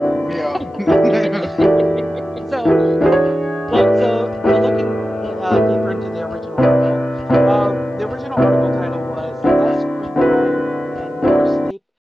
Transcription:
felt piano
Already playing: D3 C4 E4 F#4 B4 D5
0.87 E3 E4 F#4 G4
0.91 A4 D5
1.58 E3 E4 F#4 G4
1.63 A4 D5
2.65 E3 E4 F#4 G4
2.69 A4 B4
3.00 E3 D4 F#4 G#4
3.06 C5
3.12 C#5
3.73 A2 A3 G4
3.77 B4 D5
4.44 A2 A3 G4 B4
4.49 E5
5.50 A2 A3 G4 B4
5.56 E5
6.58 C3 C4 E4
6.62 B4 D5
7.29 C3 C4 E4 B4
7.34 D5
8.37 C3 C4 E4 B4
8.42 D5
9.44 D3 C4 E4 F#4
9.49 D5
10.16 D3 C4 E4 F#4
10.21 B4
11.22 D3 C4 E4 F#4
11.28 D5

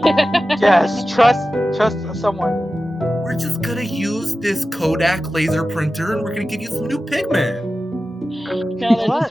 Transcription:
felt piano
0.02 G2 G5 B5
0.33 B3
0.62 D4 D5 G5
0.93 B3
1.22 D3 D5 G5
1.53 B3 G4 B4
1.83 E2
2.14 E3
2.41 G3 B4 F#5
2.72 E3
3.00 B2 B4 E5
3.31 E3
3.60 A2
3.90 C#4
4.21 E4
4.54 C#4
4.84 D#2 A#4 C#5
5.17 D#3
5.48 G#2 B4 D#5
5.81 D#3
6.11 G#3 G#4 C#5
6.42 B3
6.71 D#3 G#4 B4
7.16 A#4 C#5
7.31 B2 B4 D5
7.63 F#3
7.92 B3
8.21 D4
8.48 F#3 F#4 C#5

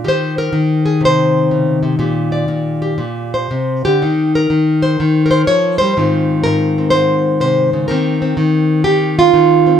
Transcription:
nylon-string guitar
0.04 D#3 G4
0.08 C5
0.38 A#4
0.53 D#3
0.86 G#4
1.01 C3
1.05 C5
1.51 C#3
1.83 C3
1.99 A#2 G4
2.32 D5
2.48 A#2
2.82 G4
2.98 A#2
3.34 C5
3.51 C3
3.85 D3 G4
4.02 D#3 D#4
4.35 A#4
4.50 D#3
4.83 C5
5.00 D#3
5.26 A#4
5.31 C5
5.47 F3 C#5
5.78 G3 C5
5.97 G#2 D#3 C4 F4
6.44 G#2 A#4
6.78 C4
6.90 G#2 C5
7.40 C3 C5
7.73 C#3
7.88 D#3 A#3 C4 A#4
8.22 C4
8.37 D#3
8.84 D#3 G4
9.19 F4
9.34 D#3
9.66 C4

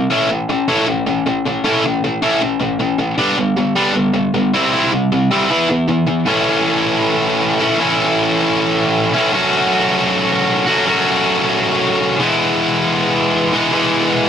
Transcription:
distorted electric guitar
0.10 A3 C#4 E4
0.30 A3 C#4
0.49 A3 C#4
0.68 A3 C#4 E4
0.87 A3 C#4
1.06 A3 C#4
1.26 A3 C#4
1.45 A3 C#4
1.64 A3 C#4 E4
1.85 A3 C#4
2.04 A3 C#4
2.22 A3 C#4 E4
2.41 A3 C#4
2.59 A3 C#4
2.79 A3 C#4
2.98 A3 C#4
3.18 G3 B3 D4
3.38 G3 B3
3.57 G3 B3
3.76 G3 B3 D4
3.94 G3 B3
4.14 G3 B3
4.34 G3 B3
4.53 G3 C4 E4
4.72 G3 C4 E4
4.92 G3 C4
5.12 G3 C4
5.31 G3 C4 E4
5.49 E3 B3 E4
5.69 E3 B3
5.88 E3 B3
6.07 E3 B3
6.26 A2 E3 A3 C#4 E4
7.59 A2 E3 A3 C#4 E4
7.78 A2 E3 A3 C#4 E4
9.14 A2 E3 A3 C#4 E4
9.32 F#3 A3 C#4 F#4
10.66 F#3 A3 C#4 F#4
10.85 F#3 A3 C#4 F#4
12.19 E3 G#3 B3 E4
13.52 E3 G#3 B3 E4
13.72 E3 G#3 B3 E4

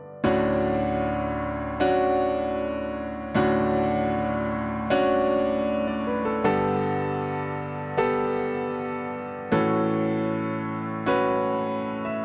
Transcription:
grand piano
Already playing: G2 D3 B3 D5
0.24 D2 A2 C#4 D4 F#4
1.80 C#4 D4 F#4
3.35 D2 A2 C#4 D4 F#4
4.90 C#4 D4 F#4
5.87 D5
6.07 B4
6.25 A4
6.44 G2 D3 B3 G4 A4
7.98 B3 G4 A4
9.52 A2 E3 C#4 F#4 A4
11.06 C#4 F#4 B4
12.05 E5

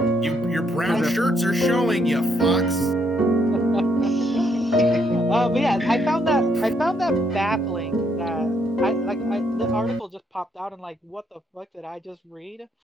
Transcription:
felt piano
0.00 A#2 F4 C#5
0.42 F3
0.83 A#3
1.23 F3
1.61 C4 F4 C5
2.00 A#3
2.40 F#2 C#4 A#4
2.80 C#3
3.18 G#3 A#3 F#4
3.57 A#3
3.96 C#4
4.34 A#3
4.72 A#2 A#4 D#5
5.10 F3
5.50 A#3
5.87 C#4
6.26 A#3 F4 C#5
6.68 C#4
7.08 F#2 F#4 C5
7.51 C#3
7.92 G#3 C#4 A#4
8.36 A#3
8.78 C#4 F#4 C5
9.21 A#3
9.61 A#2 F4 C#5

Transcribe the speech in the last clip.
You your brown shirts are showing you, fox. uh, but yeah, I found that I found that baffling that I like I the article just popped out and like what the fuck did I just read?